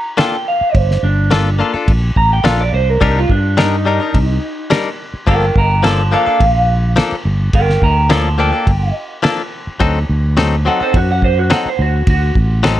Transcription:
Already playing: A#5
0.17 A#3 D4 F4 A4 G5, snare, ride bell
0.48 F5
0.61 muted fretless electric bass stroke
0.75 G1 C5, kick, ride bell
0.91 snare
1.03 G1 D4
1.31 A#3 D4 F4 A4, snare, ride bell
1.59 A#3 D4 F4 A4
1.74 D4 F4 A4, muted fretless electric bass stroke
1.88 A#1, kick, ride bell
2.16 A1 A#5, kick
2.33 G5
2.44 A#1 A#3 D4 F4 A4 F5, snare, ride bell
2.61 D5
2.73 C2 C5
2.89 A#4
3.01 C2 G3 D4 D#4 G4 A#4, kick, ride bell
3.18 F4
3.29 G2 D4, kick
3.57 G3 D4 D#4 A#4, snare, ride bell
3.85 G3 D4 D#4 A#4
4.00 D4 D#4 A#4
4.14 C2, kick, ride bell
4.70 G3 D4 D#4 A#4, snare, ride bell
5.14 muted fretless electric bass stroke
5.27 G1 F3 A#3 D4 A4 A#4 G5, kick, ride bell
5.56 G1 G5 A#5, kick
5.83 F3 A#3 D4 A4 A5, snare, ride bell
5.87 C6
6.11 F3 A#3 D4 A4 F5
6.26 A#3 D4 A4, muted fretless electric bass stroke
6.40 A#1, kick, ride bell
6.96 F3 A#3 D4 A4, snare, ride bell
7.12 muted fretless electric bass stroke
7.25 G1
7.53 G1 A#4 G5, kick, ride bell
7.70 snare
7.82 D2 G5 A#5, kick
8.10 F3 A#3 D4 A4 A5 C6, snare, ride bell
8.38 F3 A#3 D4 A4 G5
8.53 A#3 D4 A4
8.67 G1, kick, ride bell
9.23 F3 A#3 D4 A4, snare, ride bell
9.67 muted fretless electric bass stroke
9.80 D2 F#3 C4 D#4 A4, kick, ride bell
10.09 D2
10.37 F#3 C4 D#4 A4, snare, ride bell
10.65 F#3 C4 D#4 A4 F#5
10.80 C4 D#4 A4 C5, muted fretless electric bass stroke
10.94 F#2 F#4, kick, ride bell
11.12 F#5
11.22 C5, kick
11.39 F#4
11.50 F#3 C4 D#4 A4 F#5, snare, ride bell
11.66 C5, muted fretless electric bass stroke
11.79 D2 F#4
12.07 D2 F#4, kick, ride bell
12.35 A1, kick
12.63 F#3 C4 D#4 A4, snare, ride bell

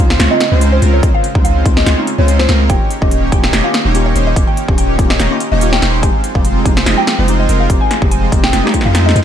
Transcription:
Already playing: C#3 G#3 C4 F4
0.00 C#2 G#3 C4 C#4 F4 C5 F5
0.10 snare
0.20 C#2 G#3 C4 C#4 F4 C#5, snare, closed hi-hat
0.30 G#3 C4 D#4 F4 D#5
0.40 snare, closed hi-hat
0.52 C#2 G#3 C4 C#4 F4 C5
0.61 G#3 C4 D#4 F4, closed hi-hat
0.72 C5
0.82 C#2 G#3 C4 C#4 F4 A#4, closed hi-hat
0.93 C#5
1.02 C#2 G#3 C4 C#4 D#4 F4 C5, kick, closed hi-hat
1.14 F5
1.24 closed hi-hat
1.34 C#2 G#3 C4 C#4 D#4 F4 C5, kick
1.44 F5, closed hi-hat
1.65 C#2 G#3 C4 C#4 D#4 F4 C5, kick, closed hi-hat
1.77 D#5, snare
1.86 C#2 G#3 C4 C#4 F4 C#5, snare, closed hi-hat
1.97 G#3 C4 D#4 F4
2.07 closed hi-hat
2.18 C#2 G#3 C4 C#4 F4 C5 C#5
2.27 G#3 C4 D#4 F4, closed hi-hat
2.39 C5, snare
2.49 C#2 G#3 C4 C#4 F4 A#4, snare, closed hi-hat
2.69 D#1 D#3 A#3 C#4 D#4 F4 G4 C#5 G5, kick, closed hi-hat
2.91 closed hi-hat
3.01 D#1 A#3 C#4 D#4 F4 G4 C#5 D#5, kick
3.11 closed hi-hat
3.32 D#1 A#3 C#4 D#4 F4 G4 C#5 G5, kick, closed hi-hat
3.44 snare
3.53 D#1 A#3 C#4 D#4 G4 D#5, snare, closed hi-hat
3.64 A#3 C#4 F4 G4 F5
3.74 snare, closed hi-hat
3.85 D#1 A#3 C#4 D#4 G4 C#5
3.94 A#3 C#4 F4 G4, closed hi-hat
4.06 C#5
4.15 D#1 A#3 C#4 D#4 G4 C5, closed hi-hat
4.27 D#5
4.35 D#1 A#3 C#4 D#4 F4 G4 C#5, kick, closed hi-hat
4.47 G5
4.57 closed hi-hat
4.68 D#1 A#3 C#4 D#4 F4 G4 C#5, kick
4.78 G5, closed hi-hat
4.98 D#1 A#3 C#4 D#4 F4 G4 C#5, kick, closed hi-hat
5.10 D#5, snare
5.20 D#1 A#3 C#4 D#4 G4 D#5, snare, closed hi-hat
5.30 A#3 C#4 F4 G4
5.40 closed hi-hat
5.52 D#1 A#3 C#4 D#4 G4 C#5 D#5
5.60 A#3 C#4 F4 G4, closed hi-hat
5.73 G5, snare
5.82 D#1 A#3 C#4 D#4 G4 C5, snare, closed hi-hat
6.02 F1 F3 G#3 C4 D#4 F4 G4 G#4 C5 G#5, kick, closed hi-hat
6.24 closed hi-hat
6.34 F1 G#3 C4 D#4 F4 G4 C5 F5, kick
6.45 closed hi-hat
6.65 F1 G#3 C4 D#4 F4 G4 C5 G#5, kick, closed hi-hat
6.77 snare
6.86 F1 G#3 C4 D#4 F4 D#5, snare, closed hi-hat
6.97 G#3 C4 D#4 G4 G5
7.07 snare, closed hi-hat
7.18 F1 G#3 C4 D#4 F4 C5
7.27 G#3 C4 D#4 G4, closed hi-hat
7.40 D#5
7.49 F1 G#3 C4 D#4 F4 A#4, closed hi-hat
7.60 F5
7.69 F1 G#3 C4 D#4 F4 G4 C5, kick, closed hi-hat
7.81 G#5
7.91 snare, closed hi-hat
8.01 F1 G#3 C4 D#4 F4 G4 C5, kick
8.11 G#5, closed hi-hat
8.31 F1 G#3 C4 D#4 F4 G4 C5, kick, closed hi-hat
8.44 G5, snare
8.53 F1 G#3 C4 D#4 F4 D#5, snare, closed hi-hat
8.63 G#3 C4 D#4 G4, snare
8.73 G#3 C4 D#4 F4, kick, closed hi-hat
8.81 snare
8.85 F2 G#3 C4 D#4 F4 C5 F5
8.95 snare, closed hi-hat
9.05 G#3 C4 D#4 G#4 D#5, snare
9.16 F2 G#3 C4 D#4 F4 A#4, closed hi-hat

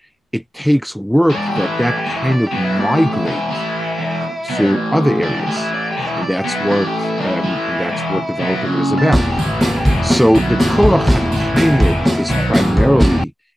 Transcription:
1.30 E2 B2 E3 D5
1.48 G4
1.54 A2 E3 A3
1.64 E4
1.82 D5
1.97 G4
2.05 E2 B2 E3
2.16 E4
2.29 D5, muted overdriven electric guitar stroke
2.47 G4
2.52 B2 F#3 B3
2.64 E4
2.78 A2 E3 A3 D5
2.96 G4
3.13 E4
3.26 E2 B2 E3 E4
3.49 A2 E3 A3
3.98 E2 B2 E3
4.23 muted overdriven electric guitar stroke
4.48 B2 F#3 B3
4.73 A2 E3 A3
5.22 E2 B2 E3 D5
5.40 G4
5.46 A2 E3 A3
5.56 E4
5.74 D5
5.91 G4
5.96 E2 B2 E3
6.07 E4
6.20 D5, muted overdriven electric guitar stroke
6.38 G4
6.44 B2 F#3 B3
6.55 E4
6.69 A2 E3 A3 D5
6.87 G4
7.04 E4
7.17 E2 B2 E3 E4
7.43 A2 E3 A3
7.92 E2 B2 E3
8.18 muted overdriven electric guitar stroke
8.40 B2 F#3 B3
8.65 F#2 C#3 F#3
8.98 A5
9.12 E1 E2 B2 E3 D5, kick, snare, floor tom
9.31 G4
9.37 A1 A2 E3 A3, floor tom, tambourine
9.48 E4
9.60 D5, snare, floor tom, tambourine
9.77 G4
9.85 E1 E2 B2, kick, floor tom, tambourine
9.89 E3
9.96 E4
10.10 D5, muted picked electric bass stroke, muted overdriven electric guitar stroke, snare, floor tom, tambourine
10.27 G4
10.35 B1 B2 F#3 B3, floor tom, tambourine
10.43 E4
10.59 A1 A2 E3 A3 D5, snare, floor tom, tambourine
10.76 G4
10.83 kick, floor tom, tambourine
10.93 E4
11.07 E1 E2 B2 E3 E4, kick, snare, floor tom
11.31 A1 A2 E3 A3, floor tom, tambourine
11.56 snare, floor tom, tambourine
11.80 E1 E2 B2 E3, kick, floor tom, tambourine
12.04 muted overdriven electric guitar stroke, muted picked electric bass stroke, snare, floor tom, tambourine
12.29 B1 B2 F#3 B3, floor tom, tambourine
12.53 A1 A2 E3 A3, snare, floor tom, tambourine
12.77 kick, floor tom, tambourine
13.00 E1 E2 B2 E3 D5, kick, snare, floor tom
13.19 G4

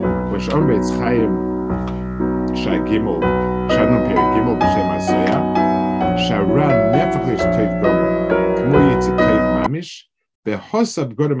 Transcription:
0.03 B1 B4
0.60 F#3 B3 D#4
1.17 F#3 B3 D#4
1.70 B1
2.20 F#3 B3 D#4
2.71 F#3 B3 D#4
3.22 B1 F#4 B4
3.69 F#3 B3 D#4 B4 D#5
4.16 F#3 B3 D#4 F#5 B5
4.61 F#2 D#5 G#5
5.07 F#3 B3 D#4 D#5 F#5
5.55 F#3 B3 D#4 E5 G#5
6.01 A#1 C#5 F#5
6.48 F#3 C#4 E4
6.70 C#5 E5
6.93 F#3 C#4 E4 C#5 F#5
7.39 A#1 C#5 E5
7.84 F#3 C#4 E4 B4 D#5
8.30 F#3 C#4 E4 A#4 C#5
8.73 B1 F#4 B4
9.18 F#3 B3 D#4 B4 D#5

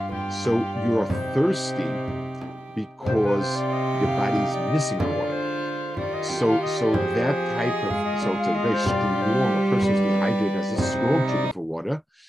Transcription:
Already playing: G2 F4 G4
0.09 B3 F4 G5, frame drum
0.13 G4
0.45 frame drum
0.74 D5
1.07 C3 C4 D#4 G4 D5, frame drum
1.12 C5
2.08 frame drum
2.42 frame drum
3.02 C3 C4 D#4 F4
3.06 G4 C5, frame drum
3.24 B4
3.39 C5
3.55 D5
3.72 D#5
4.03 D#4 F5, frame drum
4.36 frame drum
4.53 D5
4.68 D#5
4.96 D3 G#3 F4 G#4 D#5, frame drum
5.01 D3 F4 D5
5.32 C5
5.96 D#3 F4 G4 D5, frame drum
6.13 D#5
6.28 G5, frame drum
6.46 F5
6.62 D#5
6.77 D5
6.91 F3 C4 F4 G#4 C5, frame drum
7.58 D#5
7.89 G#3 F4 F5, frame drum
8.04 D#5
8.21 D5, frame drum
8.39 F5
8.54 D#5
8.72 C5
8.82 B2 G3 D4 G4, frame drum
8.88 D5
9.21 C5
9.78 B3 D4 G4, frame drum
9.82 G4 B4 D5
10.14 frame drum
10.73 C3 C4 D#4 G4
10.78 C3 G3 D#4 C5, frame drum
11.27 D5
11.45 D#5

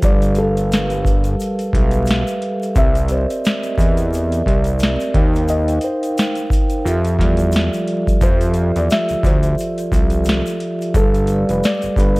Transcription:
0.02 G1 G3 G4 A4 B4 D5 F5, kick, closed hi-hat, shaker
0.22 closed hi-hat, shaker
0.35 G3 G4 A4 A#4, closed hi-hat, shaker
0.39 F5
0.45 B4
0.57 closed hi-hat, shaker
0.72 snare, closed hi-hat, shaker
0.90 closed hi-hat, shaker
1.05 kick, closed hi-hat, shaker
1.24 closed hi-hat, shaker
1.40 closed hi-hat, shaker
1.59 closed hi-hat, shaker
1.73 B1 G3 G4 A4 B4 E5, kick, closed hi-hat
1.82 F5
1.91 closed hi-hat, shaker
2.06 closed hi-hat, shaker
2.11 snare
2.27 closed hi-hat, shaker
2.42 closed hi-hat
2.62 closed hi-hat, shaker
2.75 C2 C4 G4 A#4 D5 E5, kick, closed hi-hat, shaker
2.95 closed hi-hat, shaker
3.08 C4 G4 A#4 C5 D5 D#5, closed hi-hat, shaker
3.18 E5
3.30 closed hi-hat, shaker
3.45 snare, closed hi-hat, shaker
3.63 closed hi-hat, shaker
3.78 E2, kick, closed hi-hat, shaker
3.97 closed hi-hat, shaker
4.13 closed hi-hat, shaker
4.32 closed hi-hat, shaker
4.46 C2 C4 G4 A#4 D5 E5, kick, closed hi-hat
4.64 closed hi-hat, shaker
4.79 closed hi-hat, shaker
4.83 snare
5.00 closed hi-hat, shaker
5.13 D#2 D#4 A#4 C5 F5 G5, kick, closed hi-hat
5.35 closed hi-hat, shaker
5.48 D#5, closed hi-hat, shaker
5.68 closed hi-hat, shaker
5.81 D#4 A#4 C5 F5 G5, closed hi-hat, shaker
6.03 closed hi-hat, shaker
6.18 snare, closed hi-hat, shaker
6.35 closed hi-hat, shaker
6.50 kick, closed hi-hat, shaker
6.70 closed hi-hat, shaker
6.84 F2 F3 F4 G4 A4 E5, closed hi-hat, shaker
7.05 closed hi-hat, shaker
7.19 E2 G3 F4 G4 A4 D5, kick, snare, closed hi-hat
7.37 closed hi-hat, shaker
7.52 closed hi-hat, shaker
7.56 snare
7.73 closed hi-hat, shaker
7.87 closed hi-hat
8.07 kick, closed hi-hat, shaker
8.21 F2 F3 F4 G4 A4 C5 E5, kick, closed hi-hat, shaker
8.41 closed hi-hat, shaker
8.54 F3 F4 G4, closed hi-hat, shaker
8.58 A4 D5
8.65 E5
8.76 E2 D5, closed hi-hat, shaker
8.90 E5, snare, closed hi-hat, shaker
9.09 D2, closed hi-hat, shaker
9.23 D2 C5, kick, closed hi-hat, shaker
9.43 closed hi-hat, shaker
9.58 closed hi-hat, shaker
9.78 closed hi-hat, shaker
9.92 C2 F3 F4 G4 A4 E5, kick, closed hi-hat, shaker
10.10 closed hi-hat, shaker
10.24 closed hi-hat, shaker
10.29 snare
10.46 closed hi-hat, shaker
10.60 closed hi-hat
10.81 closed hi-hat, shaker
10.94 G1 G3 G4 A4 B4, kick, closed hi-hat, shaker
10.99 F5
11.14 closed hi-hat, shaker
11.27 G3 G4 A4, closed hi-hat, shaker
11.31 B4 D5
11.49 F1 B4, closed hi-hat, shaker
11.64 D5, snare, closed hi-hat, shaker
11.82 G1, closed hi-hat, shaker
11.96 G1 B4, kick, closed hi-hat, shaker
12.16 closed hi-hat, shaker

